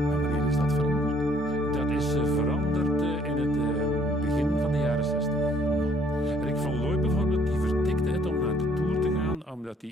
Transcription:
Already playing: synth drone D2 D3, analog synth pad D4 A4, synth texture A4
1.34 analog synth pad D5
6.53 analog synth pad F#4
8.97 analog synth pad C#5

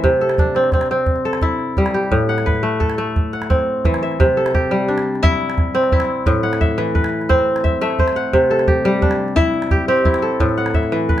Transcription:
Already playing: kora A3 C4 E5 F#5
0.04 kora C3, calabash thump
0.21 kora A4
0.29 calabash click
0.38 kora D4, calabash thump
0.55 kora C4, calabash click
0.64 calabash click
0.72 kora C4, calabash thump, calabash click
0.81 calabash click
0.91 kora C4
1.06 calabash thump
1.16 calabash click
1.25 kora A4
1.33 calabash click
1.42 kora E4, calabash thump
1.59 calabash click
1.77 kora G3, calabash thump
1.86 calabash click
1.94 kora G4
2.03 calabash click
2.11 kora A2, calabash thump
2.29 kora F#5, calabash click
2.38 calabash click
2.46 kora B4, calabash thump, calabash click
2.55 calabash click
2.63 kora A3, calabash click
2.80 kora A4, calabash thump, calabash click
2.90 calabash click
2.98 kora A3
3.07 calabash click
3.16 calabash thump
3.33 kora F#5, calabash click
3.42 calabash click
3.50 kora C4, calabash thump
3.59 calabash click
3.85 kora E3, calabash thump, calabash click
3.94 calabash click
4.03 kora E5, calabash click
4.12 calabash click
4.20 kora C3, calabash thump
4.37 kora A4, calabash click
4.46 calabash click
4.55 kora G4, calabash thump
4.71 kora G3, calabash click
4.88 kora D4
4.98 calabash click
5.15 calabash click
5.23 kora E4, calabash thump, calabash click
5.33 calabash click
5.41 calabash click
5.50 calabash click
5.58 calabash thump
5.75 kora C4, calabash click
5.84 calabash click
5.92 kora E4, calabash thump
6.00 calabash click
6.26 kora A2, calabash thump
6.43 kora F#5, calabash click
6.53 calabash click
6.61 kora E5, calabash thump
6.78 kora E3, calabash click
6.95 kora B4, calabash thump
7.04 calabash click
7.21 calabash click
7.29 kora C4 C5, calabash thump, calabash click
7.39 calabash click
7.56 calabash click
7.64 kora E5, calabash thump
7.81 kora A3 E5, calabash click
7.90 calabash click
7.99 kora C5, calabash thump
8.08 calabash click
8.16 kora F#5
8.33 kora C3, calabash thump
8.50 kora A4, calabash click
8.59 calabash click
8.68 kora G4, calabash thump
8.85 kora G3, calabash click
9.02 kora D4, calabash thump
9.11 calabash click
9.28 calabash click
9.36 kora E4, calabash thump, calabash click
9.45 calabash click
9.54 calabash click
9.62 calabash click
9.71 kora G4, calabash thump
9.88 kora C4 G4, calabash click
9.97 calabash click
10.05 kora E4, calabash thump
10.14 calabash click
10.22 kora A4
10.40 kora A2, calabash thump, calabash click
10.49 calabash click
10.58 kora F#5
10.66 calabash click
10.74 kora E5, calabash thump, calabash click
10.83 calabash click
10.92 kora E3
11.09 kora B4, calabash thump

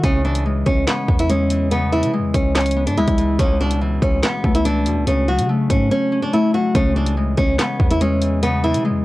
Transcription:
0.04 808-style bass C#2, harp C#3, nylon-string guitar C#4, kick, closed hi-hat
0.25 harp E3, nylon-string guitar D4
0.35 closed hi-hat
0.46 harp G#3
0.66 808-style bass C#2, nylon-string guitar C#4, kick
0.87 nylon-string guitar B3, harp C#4, snare, clap, closed hi-hat
1.08 808-style bass E2, harp B3, kick
1.19 nylon-string guitar E4, closed hi-hat
1.29 harp G#3, nylon-string guitar C#4, closed hi-hat
1.50 harp E3, closed hi-hat
1.71 harp C#3, nylon-string guitar B3, closed hi-hat
1.92 harp E3, nylon-string guitar E4
2.03 808-style bass C#3, closed hi-hat
2.13 harp G#3
2.19 808-style bass E2
2.34 808-style bass C#2, nylon-string guitar C#4, kick, closed hi-hat
2.55 nylon-string guitar C#4, harp C#4, snare, clap, closed hi-hat
2.61 closed hi-hat
2.66 closed hi-hat
2.71 closed hi-hat
2.76 harp B3
2.87 808-style bass G#2, nylon-string guitar D4, closed hi-hat
2.97 808-style bass C#2, harp G#3, nylon-string guitar E4
3.08 808-style bass C#2, kick, closed hi-hat
3.18 harp E3, closed hi-hat
3.39 808-style bass C#2, harp C#2, nylon-string guitar C#4, kick, closed hi-hat
3.60 harp B2, nylon-string guitar D4
3.71 closed hi-hat
3.81 harp E3
4.02 808-style bass C#2, nylon-string guitar C#4, kick
4.23 harp B3, nylon-string guitar B3, snare, clap, closed hi-hat
4.44 808-style bass C#2, harp A3, kick
4.55 nylon-string guitar E4, closed hi-hat
4.65 harp E3, nylon-string guitar D4, closed hi-hat
4.86 808-style bass E2, harp B2, closed hi-hat
4.97 808-style bass C#2
5.07 808-style bass C#2, harp C#3, nylon-string guitar C#4, closed hi-hat
5.28 harp F#3, nylon-string guitar F#4
5.39 808-style bass C#3, closed hi-hat
5.49 harp A3
5.70 808-style bass G#2, nylon-string guitar C#4, kick, closed hi-hat
5.91 nylon-string guitar C#4, harp C#5
6.12 harp C#4
6.22 nylon-string guitar D4
6.33 harp A3, nylon-string guitar E4
6.54 harp F#3, nylon-string guitar F#4
6.75 808-style bass C#2, harp C#3, nylon-string guitar C#4, kick, closed hi-hat
6.96 harp E3, nylon-string guitar D4
7.06 closed hi-hat
7.17 harp G#3
7.37 808-style bass C#2, nylon-string guitar C#4, kick
7.59 nylon-string guitar B3, harp C#4, snare, clap, closed hi-hat
7.80 808-style bass E2, harp B3, kick
7.91 nylon-string guitar E4, closed hi-hat
8.01 harp G#3, nylon-string guitar C#4, closed hi-hat
8.22 harp E3, closed hi-hat
8.43 harp C#3, nylon-string guitar B3, closed hi-hat
8.64 harp E3, nylon-string guitar E4
8.74 808-style bass C#3, closed hi-hat
8.85 harp G#3
8.90 808-style bass E2

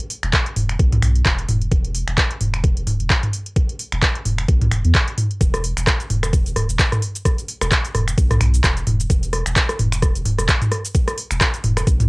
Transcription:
0.10 open hi-hat
0.23 sub bass E1, finger snap, closed hi-hat
0.33 kick, clap, closed hi-hat
0.46 closed hi-hat
0.56 sub bass E1, mid tom, open hi-hat
0.69 finger snap, closed hi-hat
0.79 sub bass B1, kick, closed hi-hat
0.92 closed hi-hat, mid tom
1.02 sub bass B1, finger snap, mid tom, open hi-hat
1.15 closed hi-hat
1.25 sub bass E1, kick, clap, closed hi-hat
1.38 closed hi-hat
1.48 sub bass E1, mid tom, open hi-hat
1.62 closed hi-hat
1.72 sub bass E1, kick, closed hi-hat
1.85 closed hi-hat
1.95 open hi-hat
2.08 sub bass E1, finger snap, closed hi-hat
2.18 kick, clap, closed hi-hat
2.31 closed hi-hat
2.41 sub bass E1, mid tom, open hi-hat
2.54 finger snap, closed hi-hat
2.64 kick, closed hi-hat
2.77 sub bass E1, closed hi-hat
2.87 sub bass D1, mid tom, open hi-hat
3.00 sub bass E1, closed hi-hat
3.10 finger snap, kick, clap, closed hi-hat
3.23 closed hi-hat, mid tom
3.33 open hi-hat
3.46 closed hi-hat
3.56 kick, closed hi-hat
3.69 closed hi-hat
3.79 open hi-hat
3.92 sub bass E1, finger snap, closed hi-hat
4.02 kick, clap, closed hi-hat
4.15 closed hi-hat
4.25 sub bass E1, mid tom, open hi-hat
4.38 finger snap, closed hi-hat
4.48 sub bass B1, kick, closed hi-hat
4.62 closed hi-hat, mid tom
4.72 sub bass E1, finger snap, mid tom, open hi-hat
4.85 sub bass E2, closed hi-hat
4.95 kick, clap, closed hi-hat
5.08 closed hi-hat
5.18 mid tom, open hi-hat
5.31 closed hi-hat
5.41 sub bass E1, kick, closed hi-hat, cabasa
5.54 cross-stick, closed hi-hat, cabasa
5.64 open hi-hat
5.77 sub bass E1, finger snap, closed hi-hat, cabasa
5.87 kick, cross-stick, clap, closed hi-hat, cabasa
6.00 closed hi-hat, cabasa
6.10 sub bass E1, mid tom, open hi-hat
6.23 finger snap, cross-stick, closed hi-hat, cabasa
6.33 kick, closed hi-hat, cabasa
6.46 sub bass E1, closed hi-hat, cabasa
6.56 sub bass D1, cross-stick, mid tom, open hi-hat
6.69 sub bass E1, closed hi-hat, cabasa
6.79 finger snap, kick, clap, closed hi-hat, cabasa
6.92 cross-stick, closed hi-hat, mid tom, cabasa
7.02 open hi-hat
7.15 closed hi-hat, cabasa
7.25 kick, cross-stick, closed hi-hat, cabasa
7.38 closed hi-hat, cabasa
7.48 open hi-hat
7.62 sub bass E1, finger snap, cross-stick, closed hi-hat, cabasa
7.72 kick, clap, closed hi-hat, cabasa
7.85 closed hi-hat, cabasa
7.95 sub bass E1, cross-stick, mid tom, open hi-hat
8.08 finger snap, closed hi-hat, cabasa
8.18 sub bass B1, kick, closed hi-hat, cabasa
8.31 cross-stick, closed hi-hat, mid tom, cabasa
8.41 sub bass B1, finger snap, mid tom, open hi-hat
8.54 closed hi-hat, cabasa
8.64 sub bass E1, kick, cross-stick, clap, closed hi-hat, cabasa
8.77 closed hi-hat, cabasa
8.87 sub bass E1, mid tom, open hi-hat
9.00 closed hi-hat, cabasa
9.10 sub bass E1, kick, closed hi-hat, cabasa
9.23 closed hi-hat, cabasa
9.33 cross-stick, open hi-hat
9.46 sub bass E1, finger snap, closed hi-hat, cabasa
9.56 kick, clap, closed hi-hat, cabasa
9.69 cross-stick, closed hi-hat, cabasa
9.79 sub bass E1, mid tom, open hi-hat
9.92 finger snap, closed hi-hat, cabasa
10.02 kick, cross-stick, closed hi-hat, cabasa
10.15 sub bass E1, closed hi-hat, cabasa
10.25 sub bass D1, mid tom, open hi-hat
10.38 sub bass E1, cross-stick, closed hi-hat, cabasa
10.48 finger snap, kick, clap, closed hi-hat, cabasa
10.62 closed hi-hat, mid tom, cabasa
10.72 cross-stick, open hi-hat
10.85 closed hi-hat, cabasa
10.95 kick, closed hi-hat, cabasa
11.08 cross-stick, closed hi-hat, cabasa
11.18 open hi-hat
11.31 sub bass E1, finger snap, closed hi-hat, cabasa
11.41 kick, cross-stick, clap, closed hi-hat, cabasa
11.54 closed hi-hat, cabasa
11.64 sub bass E1, mid tom, open hi-hat
11.77 finger snap, cross-stick, closed hi-hat, cabasa
11.87 sub bass B1, kick, closed hi-hat, cabasa
12.00 closed hi-hat, mid tom, cabasa

